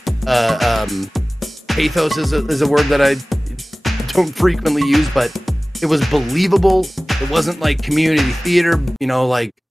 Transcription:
0.07 kick, closed hi-hat, muted conga, shaker
0.22 closed hi-hat, high conga, shaker
0.34 open hi-hat, shaker
0.49 closed hi-hat, muted conga, low conga, high woodblock, shaker
0.61 kick, clap, closed hi-hat, shaker
0.76 muted conga, shaker
0.88 open hi-hat, shaker
1.03 closed hi-hat, shaker
1.15 kick, closed hi-hat, muted conga, shaker
1.30 closed hi-hat, shaker
1.42 open hi-hat, muted conga, shaker
1.57 closed hi-hat, shaker
1.70 kick, clap, closed hi-hat, high conga, shaker
1.84 closed hi-hat, muted conga, shaker
1.97 open hi-hat, shaker
2.11 closed hi-hat, muted conga, high woodblock, shaker
2.24 kick, closed hi-hat, shaker
2.38 muted conga, high conga, shaker
2.51 open hi-hat, shaker
2.65 closed hi-hat, muted conga, low conga, shaker
2.78 kick, clap, closed hi-hat, shaker
2.93 shaker
3.04 open hi-hat, muted conga, high conga, shaker
3.20 closed hi-hat, shaker
3.32 kick, closed hi-hat, muted conga, shaker
3.46 closed hi-hat, shaker
3.59 open hi-hat, shaker
3.73 closed hi-hat, muted conga, shaker
3.86 kick, clap, closed hi-hat, high conga, shaker
4.00 closed hi-hat, muted conga, shaker
4.13 open hi-hat, shaker
4.27 closed hi-hat, shaker
4.39 kick, closed hi-hat, muted conga, shaker
4.54 high conga, shaker
4.66 open hi-hat, muted conga, shaker
4.81 closed hi-hat, low conga, high woodblock, shaker
4.94 kick, clap, closed hi-hat, shaker
5.08 muted conga, shaker
5.21 open hi-hat, shaker
5.35 closed hi-hat, muted conga, shaker
5.48 kick, closed hi-hat, shaker
5.63 closed hi-hat, shaker
5.75 open hi-hat, muted conga, shaker
5.89 closed hi-hat, shaker
6.02 kick, clap, closed hi-hat, muted conga, high conga, shaker
6.17 closed hi-hat, shaker
6.29 open hi-hat, shaker
6.44 closed hi-hat, muted conga, shaker
6.56 kick, closed hi-hat, shaker
6.70 muted conga, high conga, shaker
6.83 open hi-hat, shaker
6.98 closed hi-hat, low conga, shaker
7.09 kick, clap, closed hi-hat, muted conga, shaker
7.25 shaker
7.36 open hi-hat, muted conga, high conga, shaker
7.52 closed hi-hat, shaker
7.64 kick, closed hi-hat, shaker
7.79 closed hi-hat, muted conga, shaker
7.91 open hi-hat, shaker
8.06 closed hi-hat, muted conga, shaker
8.18 kick, clap, closed hi-hat, high conga, shaker
8.33 closed hi-hat, shaker
8.45 open hi-hat, muted conga, shaker
8.60 closed hi-hat, shaker
8.72 kick, closed hi-hat, muted conga, shaker
8.88 high conga, shaker

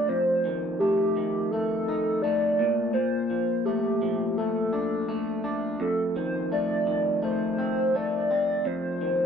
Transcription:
Already playing: F3 A3 D4 D5
0.09 F2 C5
0.45 D#3
0.80 A3 G4
1.17 D#3
1.51 A3 A4
1.88 D#4
2.22 A3 D5
2.59 A#2
2.94 A#2 C5
3.30 F3
3.65 A3 G4
4.02 F3
4.37 A3 A4
4.73 D4
5.08 A3
5.44 D4
5.80 F2 A4
6.16 D#3 C5
6.52 A3 D5
6.87 D#3
7.23 A3 C5
7.59 C4
7.95 A3 D5
8.31 C4
8.65 F2 C5
9.01 D#3

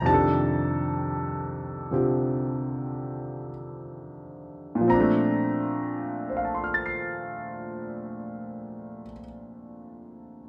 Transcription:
0.02 F2 C3
0.06 D#3 D4 A5
0.10 G4 A4
1.91 C3 D3 C4 F4 G4
4.75 A#2
4.81 F3
4.88 C4 A#5
4.94 D4
5.00 A3
6.30 C5
6.37 F5
6.45 A5
6.55 C6
6.64 F6
6.74 A6
6.86 C7

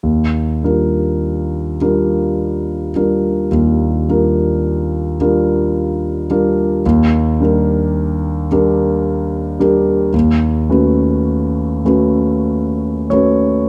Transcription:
0.03 D#2
0.63 G3 D4 F4 A#4
1.81 G3 D4 F4 A#4
2.96 G3 D4 F4 A#4
3.51 D#2
4.09 G3 D4 F4 A#4
5.20 G3 D4 F4 A#4
6.30 G3 D4 F4 A#4
6.86 D#2
7.40 G3 D4 G4 A#4
8.52 G3 D4 G4 A#4
9.59 G3 D4 G4 A#4
10.14 D#2
10.69 A3 C#4 F#4 B4
11.85 A3 C#4 F#4 B4
13.10 A3 C#4 F#4 B4 C#5

